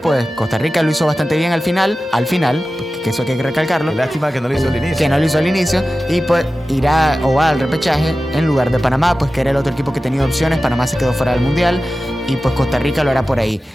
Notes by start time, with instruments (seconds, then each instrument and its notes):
0.02 grand piano A#3, lead electric guitar D5
0.41 grand piano F4
0.80 grand piano A#3
1.17 grand piano F4, lead electric guitar C5
2.29 grand piano F3, lead electric guitar A#4
2.68 grand piano F4
3.04 grand piano A#3
3.41 grand piano F4
4.54 fingered electric bass F1, grand piano F3, string section F3 G3 C4, lead electric guitar D5
4.92 grand piano C4
5.30 grand piano F4
5.66 fingered electric bass G1, grand piano G4, lead electric guitar C5
6.42 fingered electric bass A#1
6.80 fingered electric bass C2, grand piano C3, string section E3 G3, lead electric guitar G4
7.18 grand piano G3, lead electric guitar G4
7.55 grand piano C4
7.60 lead electric guitar A4
7.92 fingered electric bass D2, grand piano E4
7.97 lead electric guitar G4
8.69 fingered electric bass A1
9.07 fingered electric bass A#1, string section F3 A#3 D4, grand piano A#3
9.45 grand piano F4
9.82 grand piano A#3
10.20 fingered electric bass C2, grand piano F4, lead electric guitar A#4
10.57 lead electric guitar D5
10.95 fingered electric bass A1, lead electric guitar C5
11.32 fingered electric bass A#1, grand piano F3, string section A#3, lead electric guitar A#4
11.70 grand piano F4
12.08 grand piano A#3
12.46 fingered electric bass C2, grand piano F4
13.21 fingered electric bass G1